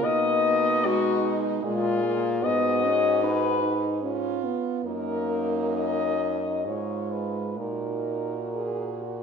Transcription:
0.00 1.61 B2 loud
0.00 0.86 A#3 medium
0.00 1.66 D#4 medium
0.04 0.87 D#5 loud
0.84 1.64 G#3 medium
0.84 1.38 F#4 loud
1.64 2.44 A#2 medium
1.64 2.03 G#3 medium
1.64 2.46 F4 loud
1.64 2.43 G#4 medium
2.04 2.45 A#3 loud
2.43 4.57 G#2 loud
2.43 2.85 B3 loud
2.43 3.73 F#4 medium
2.43 3.23 D#5 loud
2.84 3.24 C#4 medium
3.23 3.62 D#4 medium
3.23 4.01 B4 loud
3.62 4.02 D#4 medium
4.02 4.45 C#4 medium
4.02 4.81 F4 medium
4.44 4.87 B3 medium
4.85 6.67 F#2 medium
4.85 6.36 A#3 medium
4.85 6.62 D#4 medium
4.85 5.72 A#4 loud
5.77 6.64 D#5 loud
6.65 7.59 G#2 medium
6.65 7.59 G#3 medium
6.65 7.57 F4 medium
6.65 7.13 C#5 medium
7.11 7.59 B4 medium
7.57 9.22 A#2 medium
7.57 8.46 D#4 medium
7.57 9.22 F#4 medium
7.57 9.22 A#4 medium
8.55 9.04 G#4 medium
9.02 9.22 F#4 medium

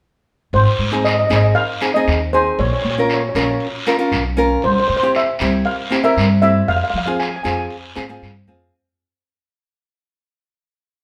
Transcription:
0.53 0.64 G#1 medium
0.53 1.07 C5 medium
0.53 long guiro medium
0.79 1.21 G#2 medium
0.91 1.15 C4 medium
0.91 1.16 D#4 medium
0.91 1.16 G#4 medium
1.05 1.13 D#5 medium
1.05 short guiro medium
1.14 1.18 D#5 medium
1.19 1.26 D#5 medium
1.27 1.52 G#1 medium
1.27 1.61 C4 medium
1.27 1.61 D#4 medium
1.27 1.61 G#4 medium
1.27 1.34 D#5 medium
1.27 short guiro medium
1.36 1.42 D#5 medium
1.44 1.51 D#5 medium
1.55 1.92 F5 medium
1.55 long guiro medium
1.81 1.89 C4 medium
1.81 1.90 D#4 medium
1.81 1.90 G#4 medium
1.81 short guiro medium
1.94 2.18 C4 medium
1.94 2.19 D#4 medium
1.94 2.19 G#4 medium
1.94 2.34 D#5 medium
2.07 2.50 D#2 medium
2.07 short guiro medium
2.33 2.59 C4 medium
2.33 2.59 D#4 medium
2.33 2.59 G#4 medium
2.33 2.57 C5 medium
2.58 2.69 A#1 medium
2.58 2.65 C#5 medium
2.58 long guiro medium
2.66 2.72 C#5 medium
2.73 2.81 C#5 medium
2.82 3.26 A#2 medium
2.82 2.89 C#5 medium
2.91 2.97 C#5 medium
2.98 3.21 C#4 medium
2.98 3.21 F4 medium
2.98 3.21 A#4 medium
2.98 3.05 C#5 medium
3.09 short guiro medium
3.14 3.19 C#5 medium
3.20 3.26 C#5 soft
3.29 3.34 C#5 medium
3.35 3.56 A#1 medium
3.35 3.66 C#4 medium
3.35 3.67 F4 medium
3.35 3.67 A#4 medium
3.35 3.42 C#5 soft
3.35 short guiro medium
3.43 3.49 C#5 medium
3.51 3.56 C#5 soft
3.60 long guiro medium
3.87 3.95 C#4 medium
3.87 3.95 F4 medium
3.87 3.95 A#4 medium
3.87 short guiro medium
3.99 4.22 C#4 medium
3.99 4.22 F4 medium
3.99 4.23 A#4 medium
4.12 4.54 B1 medium
4.12 short guiro medium
4.37 4.63 C#4 medium
4.37 4.63 F4 medium
4.37 4.64 A#4 medium
4.62 4.74 C2 medium
4.62 4.71 C5 medium
4.62 long guiro medium
4.72 4.78 C5 medium
4.80 4.87 C5 medium
4.88 5.32 C3 medium
4.88 4.95 C5 medium
4.97 5.02 C5 medium
5.03 5.25 C4 medium
5.03 5.26 E4 medium
5.03 5.26 G4 medium
5.03 5.10 C5 medium
5.15 5.63 E5 medium
5.15 short guiro medium
5.39 5.61 C2 medium
5.39 5.72 C4 medium
5.39 5.72 E4 medium
5.39 5.72 G4 medium
5.39 short guiro medium
5.65 6.06 F5 medium
5.65 long guiro medium
5.90 5.99 C4 medium
5.90 6.00 E4 medium
5.90 6.00 G4 medium
5.90 short guiro medium
6.03 6.27 C4 medium
6.03 6.27 E4 medium
6.03 6.28 A#4 medium
6.03 6.41 E5 medium
6.17 6.59 G2 medium
6.17 short guiro medium
6.42 6.68 C4 medium
6.42 6.68 E4 medium
6.42 6.69 G4 medium
6.42 6.69 E5 medium
6.68 6.79 F2 medium
6.68 6.75 F5 medium
6.68 long guiro medium
6.77 6.83 F5 medium
6.84 6.89 F5 medium
6.90 7.36 F3 medium
6.90 6.97 F5 medium
6.98 7.05 F5 medium
7.06 7.30 C4 medium
7.06 7.30 F4 medium
7.06 7.30 G#4 medium
7.06 7.14 F5 medium
7.20 7.27 G#5 medium
7.20 short guiro medium
7.29 7.35 G#5 medium
7.36 7.42 G#5 medium
7.43 7.66 F2 medium
7.43 7.75 C4 medium
7.43 7.76 F4 medium
7.43 7.76 G#4 medium
7.43 7.50 G#5 medium
7.43 short guiro medium
7.51 7.58 G#5 medium
7.59 7.65 G#5 medium
7.70 long guiro medium
7.95 8.19 G#2 medium
7.95 8.04 C4 medium
7.95 8.04 F4 medium
7.95 8.04 G#4 medium
7.95 short guiro medium
8.09 8.32 C4 medium
8.09 8.32 F4 medium
8.09 8.33 G#4 medium
8.22 8.45 G2 medium
8.22 short guiro medium
8.47 8.70 F2 medium
8.47 8.73 C4 medium
8.47 8.73 F4 medium
8.47 8.73 G#4 medium

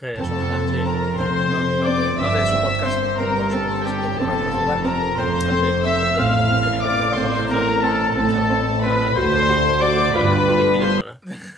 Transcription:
0.18 1.07 F1 medium
0.18 1.05 F2 medium
0.18 1.07 F2 medium
0.18 0.27 C4 medium
0.18 0.82 A4 medium
0.18 0.81 A5 loud
0.36 0.53 C4 medium
0.51 0.69 A#3 medium
0.51 0.60 C4 medium
0.69 0.86 C4 medium
0.85 0.94 C4 medium
0.85 1.03 A4 medium
0.85 1.19 A#4 medium
0.85 1.18 A#4 medium
0.85 1.18 A#5 loud
1.01 1.19 C4 medium
1.17 2.07 F1 medium
1.17 2.05 F2 medium
1.17 2.07 F2 medium
1.17 1.27 C4 medium
1.17 1.83 C5 loud
1.17 1.36 C5 medium
1.17 1.87 C5 loud
1.17 1.84 C6 loud
1.35 1.53 C4 medium
1.51 1.60 C4 medium
1.51 1.69 A4 medium
1.67 1.86 C4 medium
1.85 1.94 C4 medium
1.85 2.03 A4 medium
1.85 2.21 D5 loud
1.85 2.19 D5 loud
1.85 2.18 D6 loud
2.02 2.19 C4 medium
2.17 3.07 G1 medium
2.17 3.04 G2 medium
2.17 3.07 G2 medium
2.17 2.28 C4 medium
2.17 2.83 E5 loud
2.17 2.84 E5 loud
2.17 2.84 E6 loud
2.34 2.52 C4 medium
2.51 2.68 A#3 medium
2.51 2.60 C4 medium
2.67 2.86 C4 medium
2.85 2.94 C4 medium
2.85 3.03 G4 medium
2.85 3.18 C5 medium
2.85 3.18 C6 loud
3.02 3.19 A#4 medium
3.18 4.07 G1 medium
3.18 4.04 G2 medium
3.18 4.07 G2 medium
3.18 3.27 C4 medium
3.18 3.51 A#4 medium
3.18 3.36 C5 medium
3.18 3.51 A#5 loud
3.34 3.52 C4 medium
3.50 3.61 C4 medium
3.50 3.85 A4 medium
3.50 3.87 A4 loud
3.50 3.69 A#4 medium
3.50 3.84 A5 loud
3.68 3.86 C4 medium
3.83 3.94 C4 medium
3.83 4.17 G4 medium
3.83 4.02 G4 medium
3.83 4.21 G4 medium
3.83 4.18 G5 loud
4.01 4.18 A#4 medium
4.17 5.06 F1 loud
4.17 5.03 F2 medium
4.17 5.06 F2 loud
4.17 4.28 C4 medium
4.17 4.84 A4 loud
4.17 4.87 A4 medium
4.17 4.84 A5 loud
4.35 4.53 C4 medium
4.52 4.68 A#3 medium
4.52 4.60 C4 medium
4.67 4.85 C4 medium
4.84 4.93 C4 medium
4.84 5.02 A4 medium
4.84 5.17 A#4 medium
4.84 5.19 A#4 medium
4.84 5.17 A#5 loud
5.01 5.19 C4 medium
5.17 6.05 F1 medium
5.17 6.03 F2 medium
5.17 6.06 F2 medium
5.17 5.26 C4 medium
5.17 5.82 C5 loud
5.17 5.35 C5 medium
5.17 5.84 C5 loud
5.17 5.84 C6 loud
5.34 5.51 C4 medium
5.51 5.59 C4 medium
5.51 5.68 A4 medium
5.68 5.85 C4 medium
5.84 5.93 C4 medium
5.84 6.01 A4 medium
5.84 6.17 E5 loud
5.84 6.20 E5 loud
5.84 6.16 E6 loud
6.02 6.18 C4 medium
6.16 7.05 A1 loud
6.16 7.05 A2 loud
6.16 7.03 A2 medium
6.16 6.25 C4 medium
6.16 6.82 F5 medium
6.16 6.86 F5 loud
6.16 6.83 F6 loud
6.35 6.52 A3 medium
6.51 6.59 C4 medium
6.68 6.85 A3 medium
6.82 6.92 C4 medium
6.82 7.01 C4 medium
6.82 7.15 D5 loud
6.82 7.16 D5 medium
6.82 7.16 D6 loud
7.01 7.18 A4 medium
7.15 8.04 A1 loud
7.15 8.02 A2 medium
7.15 8.04 A2 loud
7.15 7.24 C4 medium
7.15 7.34 C4 medium
7.15 7.49 C5 medium
7.15 7.50 C5 medium
7.15 7.49 C6 loud
7.33 7.50 A3 medium
7.48 7.58 C4 medium
7.48 7.67 A4 medium
7.48 7.82 A#4 loud
7.48 7.81 A#5 loud
7.67 7.84 A3 medium
7.82 7.91 C4 medium
7.82 8.00 C4 medium
7.82 8.15 A4 loud
7.82 8.14 A4 medium
7.82 8.14 A5 loud
8.00 8.16 A4 medium
8.15 9.03 A1 loud
8.15 9.01 A2 medium
8.15 9.04 A2 loud
8.15 8.25 C4 medium
8.15 8.66 A4 loud
8.15 8.81 A4 loud
8.15 8.81 A5 loud
8.33 8.50 A3 medium
8.51 8.59 C4 medium
8.67 8.83 A3 medium
8.81 8.99 C4 medium
8.81 8.91 C4 medium
8.81 9.14 B4 loud
8.81 9.15 B4 loud
8.81 9.15 B5 loud
8.99 9.15 A4 medium
9.15 10.03 D2 loud
9.15 10.01 D2 medium
9.15 9.24 F#4 medium
9.15 9.80 C5 loud
9.15 9.83 C5 loud
9.15 9.82 C6 loud
9.32 9.49 D4 medium
9.48 9.65 C4 medium
9.48 9.56 F#4 medium
9.65 9.83 D4 medium
9.81 9.89 F#4 medium
9.81 9.99 F#4 medium
9.81 10.14 D5 loud
9.81 10.15 D5 loud
9.81 10.15 D6 loud
9.98 10.15 A4 medium
10.15 11.01 G1 loud
10.15 11.01 G2 medium
10.15 11.01 G2 loud
10.15 10.24 F4 medium
10.15 10.80 B4 loud
10.15 10.82 B4 loud
10.15 10.81 B5 loud
10.32 10.49 B3 medium
10.49 10.65 A3 medium
10.49 10.57 F4 medium
10.65 10.82 B3 medium
10.81 10.99 D4 medium
10.81 10.91 F4 medium
10.81 11.01 C5 loud
10.81 11.01 C6 loud
10.97 11.01 F4 medium

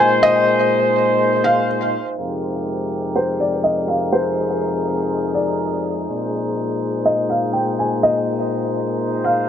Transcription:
0.00 2.01 A#2 medium
0.00 2.01 G#3 medium
0.00 2.01 D#4 medium
0.00 2.01 C5 medium
0.00 0.22 G#5 medium
0.23 1.41 D#5 loud
1.44 1.68 F5 medium
2.18 6.04 F2 medium
2.18 6.04 C3 medium
2.18 9.48 G#3 medium
2.18 9.48 D#4 medium
2.18 4.11 G4 medium
2.18 6.04 A#4 medium
3.16 3.39 C5 medium
3.40 3.63 D5 medium
3.64 3.87 D#5 medium
3.88 4.11 F5 medium
4.13 6.06 G#4 medium
4.13 5.31 C5 loud
5.34 6.04 D5 medium
6.08 9.48 A#2 medium
6.08 9.48 C5 medium
7.06 7.29 D#5 medium
7.30 7.53 F5 medium
7.53 7.77 G5 medium
7.79 8.02 G#5 medium
8.03 9.21 D#5 loud
9.24 9.48 F5 medium

